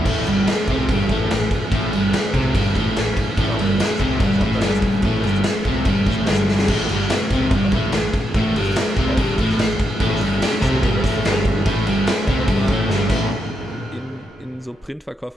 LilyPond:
<<
  \new Staff \with { instrumentName = "Tonewheel organ" } { \time 4/4 \key a \mixolydian \tempo 4 = 145 <cis' a' e''>1~ | <cis' a' e''>1 | <cis' a' e''>1~ | <cis' a' e''>1 |
r1 | r1 | <cis' a' e''>1~ | <cis' a' e''>2.~ <cis' a' e''>8 <cis' a' e''>8 |
r1 | }
  \new Staff \with { instrumentName = "Overdriven electric guitar" } { \clef bass \time 4/4 \key a \mixolydian <a, a>8 <g, g>8 r8 <c c'>8 <g, g>8 <a, a>8 a,8 r8 | <a, a>8 <g, g>8 r8 <c c'>8 <g, g>8 <a, a>8 a,8 r8 | <a, a>8 <g, g>8 r8 <c c'>8 <g, g>8 <a, a>8 <g, g>4 | <a, a>8 <g, g>8 r8 <c c'>8 <g, g>8 <a, a>8 <g, g>4 |
<a, a>8 <g, g>8 r8 <c c'>8 <g, g>8 <a, a>8 a,8 r8 | <a, a>8 <g, g>8 r8 <c c'>8 <g, g>8 <a, a>8 a,8 r8 | <a, a>8 <g, g>8 r8 <c c'>8 <g, g>8 <a, a>8 <g, g>4 | <a, a>8 <g, g>8 r8 <c c'>8 <g, g>8 <a, a>8 <g, g>8 <a, e a cis' e'>8 |
r1 | }
  \new Staff \with { instrumentName = "Fingered electric bass" } { \clef bass \time 4/4 \key a \mixolydian a,,8 g,,8 r8 c,8 g,,8 a,,8 a,,8 r8 | a,,8 g,,8 r8 c,8 g,,8 a,,8 a,,8 r8 | a,,8 g,,8 r8 c,8 g,,8 a,,8 g,,4 | a,,8 g,,8 r8 c,8 g,,8 a,,8 g,,4 |
a,,8 g,,8 r8 c,8 g,,8 a,,8 a,,8 r8 | a,,8 g,,8 r8 c,8 g,,8 a,,8 a,,8 r8 | a,,8 g,,8 r8 c,8 g,,8 a,,8 g,,4 | a,,8 g,,8 r8 c,8 g,,8 a,,8 g,,8 a,,8 |
r1 | }
  \new DrumStaff \with { instrumentName = "Drums" } \drummode { \time 4/4 <cymc bd>8 cymc8 <cymc sn>8 <cymc bd>8 <cymc bd>8 <cymc bd>8 <cymc sn>8 <cymc bd>8 | <cymc bd>8 cymc8 <cymc sn>8 <cymc bd>8 <cymc bd>8 <cymc bd>8 <cymc sn>8 <cymc bd>8 | <cymc bd>8 cymc8 <cymc sn>8 <cymc bd>8 <cymc bd>8 <cymc bd>16 sn16 <cymc sn>8 <cymc bd>8 | <cymc bd>8 cymc8 <cymc sn>8 <cymc bd>8 <cymc bd>8 <cymc bd>8 <cymc sn>8 sn16 sn16 |
<cymc bd>8 cymc8 <cymc sn>8 <cymc bd>8 <cymc bd>8 <cymc bd>8 <cymc sn>8 <cymc bd>8 | <cymc bd>8 cymc8 <cymc sn>8 <cymc bd>8 <cymc bd>8 <cymc bd>16 sn16 <cymc sn>8 <cymc bd>8 | <cymc bd>8 cymc8 <cymc sn>8 <cymc bd>8 <cymc bd>8 <cymc bd>16 sn16 <cymc sn>8 <cymc bd>8 | <cymc bd>8 cymc8 <cymc sn>8 <cymc bd>8 <cymc bd>8 <cymc bd>8 sn8 <cymc bd>8 |
r4 r4 r4 r4 | }
>>